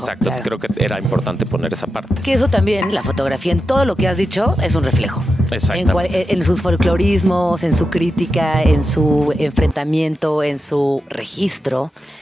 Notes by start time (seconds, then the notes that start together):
0.21 taiko mid, taiko high
0.33 taiko high
0.45 taiko high
0.57 taiko high
0.69 taiko high
0.81 taiko mid, taiko high
0.93 taiko high
1.04 taiko mid
1.16 taiko mid, taiko high
1.28 taiko high
1.40 taiko mid, taiko high
1.51 taiko mid, taiko high
1.63 taiko high
1.75 taiko high
1.87 taiko high
1.99 taiko high
2.11 taiko low-mid, taiko high
2.23 taiko high
2.34 taiko low-mid, taiko high
2.46 taiko low-mid, taiko high
2.57 taiko low-mid, taiko high
2.69 taiko high
2.81 taiko rim, taiko high
2.93 taiko high
3.04 taiko low-mid, taiko high
3.16 taiko high
3.28 taiko high
3.40 taiko high
3.52 taiko low-mid, taiko high
3.64 taiko high
3.75 taiko low-mid, taiko high
3.87 taiko high
3.99 taiko low-mid, taiko mid, taiko high
4.11 taiko high
4.22 taiko high
4.34 taiko high
4.46 taiko low-mid, taiko mid, taiko high
4.58 taiko low-mid, taiko mid, taiko high
4.70 taiko low-mid, taiko mid, taiko high
4.81 taiko low-mid, taiko mid, taiko high
4.93 taiko low-mid, taiko mid, taiko high
5.05 taiko high
5.16 taiko low-mid, taiko mid, taiko high
5.28 taiko low-mid, taiko mid, taiko high
5.39 taiko low-mid, taiko mid, taiko high
5.51 taiko high
5.63 taiko low-mid, taiko mid, taiko high
5.75 taiko high
5.86 taiko, taiko low-mid, taiko high
5.98 taiko high
6.10 taiko high
6.22 taiko high
6.33 taiko high
6.45 taiko low-mid, taiko high
6.56 taiko high
6.68 taiko low-mid, taiko high
6.80 taiko, taiko low-mid, taiko high
6.91 taiko high
7.03 taiko low-mid, taiko high
7.14 taiko low-mid, taiko high
7.26 taiko high
7.38 taiko high
7.50 taiko high
7.61 taiko high
7.72 taiko, taiko mid, taiko high
7.84 taiko high
7.95 taiko high
8.07 taiko high
8.18 taiko high
8.30 taiko mid, taiko high
8.41 taiko high
8.54 taiko mid, taiko high
8.65 taiko, taiko mid, taiko high
8.77 taiko high
8.88 taiko mid, taiko high
9.00 taiko mid, taiko high
9.12 taiko high
9.23 taiko high
9.35 taiko high
9.46 taiko high
9.57 taiko, taiko low-mid, taiko high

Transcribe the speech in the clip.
Exacto, creo que era importante poner esa parte. Que eso también, la fotografía en todo lo que has dicho es un reflejo. En, en, sus folclorismos, en su crítica, en su enfrentamiento, en su registro.